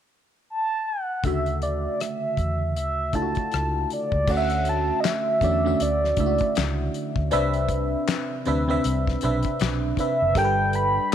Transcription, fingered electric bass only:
1.24 1.86 D2 medium
2.38 2.78 E2 medium
2.78 3.14 D2 medium
3.14 3.32 C#2 medium
3.54 3.84 C#2 medium
4.13 4.25 C#2 medium
4.29 4.90 D2 loud
5.42 5.73 E2 medium
5.81 6.11 D2 medium
6.18 6.36 C#2 medium
6.57 6.87 C#2 medium
7.17 7.29 D2 medium
7.33 7.94 C2 loud
8.47 8.77 D2 medium
8.85 9.15 C2 medium
9.23 9.41 B1 loud
9.61 9.91 B1 medium
10.22 10.34 F#1 medium
10.37 10.97 G1 loud

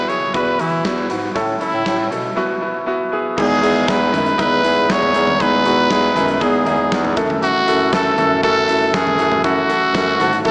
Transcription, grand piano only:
0.00 1.37 E3 soft
0.00 0.08 B3 medium
0.00 0.09 E4 medium
0.00 0.35 F#4 medium
0.08 0.27 B3 medium
0.08 0.28 E4 medium
0.08 0.28 G#4 medium
0.33 0.52 B3 medium
0.33 0.53 E4 medium
0.33 0.53 F#4 medium
0.59 0.78 B3 medium
0.59 0.78 E4 medium
0.59 0.78 F#4 medium
0.84 1.03 B3 medium
0.84 1.03 E4 medium
0.84 1.04 F#4 medium
1.09 1.28 B3 medium
1.09 1.29 E4 soft
1.09 1.29 F#4 medium
1.35 2.07 A2 medium
1.35 1.54 C#4 medium
1.35 1.54 E4 medium
1.35 1.54 A4 medium
1.60 1.79 C#4 medium
1.60 1.79 E4 medium
1.60 1.80 A4 medium
1.85 2.04 C#4 medium
1.85 2.05 E4 medium
1.85 2.05 A4 medium
2.11 2.30 C#4 medium
2.11 2.30 E4 medium
2.11 2.30 A4 medium
2.36 3.09 B2 medium
2.36 2.55 B3 medium
2.36 2.55 E4 medium
2.36 2.56 F#4 loud
2.61 2.80 B3 medium
2.61 2.80 E4 medium
2.61 2.81 F#4 medium
2.86 3.05 B3 medium
2.86 3.06 E4 medium
2.86 3.06 F#4 medium
3.12 3.31 B3 medium
3.12 3.31 E4 medium
3.12 3.31 G#4 medium
3.37 4.10 D#3 medium
3.37 3.56 D#4 medium
3.37 3.56 E4 medium
3.37 3.57 G#4 medium
3.62 3.81 D#4 medium
3.62 3.81 E4 medium
3.62 3.82 G#4 medium
3.87 4.06 D#4 medium
3.87 4.07 E4 medium
3.87 4.07 G#4 medium
4.12 4.32 D#4 medium
4.12 4.32 E4 medium
4.12 4.32 B4 medium
4.38 4.57 D#4 loud
4.38 4.57 E4 medium
4.38 4.58 B4 loud
4.64 4.82 D#4 medium
4.64 4.83 E4 medium
4.64 4.83 G#4 medium
4.89 5.08 D#4 medium
4.89 5.08 E4 medium
4.89 5.09 G#4 medium
5.14 5.33 D#4 medium
5.14 5.33 E4 medium
5.14 5.34 G#4 medium
5.39 6.12 D#3 medium
5.39 5.58 D#4 medium
5.39 5.59 E4 medium
5.39 5.59 G#4 medium
5.65 5.84 D#4 medium
5.65 5.84 E4 medium
5.65 5.84 F#4 medium
5.89 6.09 D#4 medium
5.89 6.09 E4 medium
5.89 6.09 G#4 medium
6.15 6.34 D#4 medium
6.15 6.34 E4 medium
6.15 6.35 G#4 medium
6.40 6.59 D#4 loud
6.40 6.60 E4 medium
6.40 6.60 G#4 loud
6.66 6.85 D#4 medium
6.66 6.85 E4 medium
6.66 6.85 G#4 medium
6.91 7.10 D#4 medium
6.91 7.10 E4 medium
6.91 7.11 G#4 medium
7.16 7.57 E4 medium
7.16 7.57 F#4 medium
7.16 7.58 A4 loud
7.67 7.86 E4 medium
7.67 7.86 F#4 medium
7.67 7.86 A4 medium
7.92 8.11 E4 medium
7.92 8.11 F#4 medium
7.92 8.12 A4 medium
8.17 8.36 E4 medium
8.17 8.37 F#4 medium
8.17 8.37 A4 medium
8.43 8.62 E4 medium
8.43 8.62 F#4 medium
8.43 8.62 A4 loud
8.68 8.87 E4 medium
8.68 8.87 F#4 medium
8.68 8.87 A4 medium
8.93 9.12 E4 medium
8.93 9.12 F#4 medium
8.93 9.13 A4 medium
9.18 9.37 E4 medium
9.18 9.38 F#4 medium
9.18 9.38 A4 medium
9.44 9.63 E4 medium
9.44 9.63 F#4 medium
9.44 9.63 A4 medium
9.69 9.88 E4 medium
9.69 9.88 F#4 medium
9.69 9.88 A4 medium
9.94 10.13 E4 medium
9.94 10.13 F#4 medium
9.94 10.14 A4 medium
10.19 10.38 E4 medium
10.19 10.39 F#4 medium
10.19 10.39 A4 medium
10.45 10.50 E4 medium
10.45 10.50 F#4 medium
10.45 10.50 A4 loud

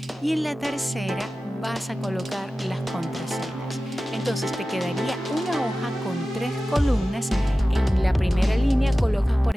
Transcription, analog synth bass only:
0.09 0.63 A1 medium
1.21 1.74 A1 loud
1.76 2.30 A1 medium
2.32 2.85 A1 loud
2.87 3.13 G1 loud
3.14 3.41 A1 loud
3.43 3.69 C2 loud
4.54 5.07 A1 loud
5.09 5.63 C2 loud
6.76 7.02 A1 loud
7.32 7.58 G1 loud
7.59 7.73 A1 loud
7.75 8.28 C2 loud
8.31 9.12 A1 loud
9.14 9.24 A1 loud
9.26 9.52 C2 medium

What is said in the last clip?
y en la tercera vas a colocar las contraseñas. Entonces te quedaría una hoja con tres columnas. En la primera línea colocas, por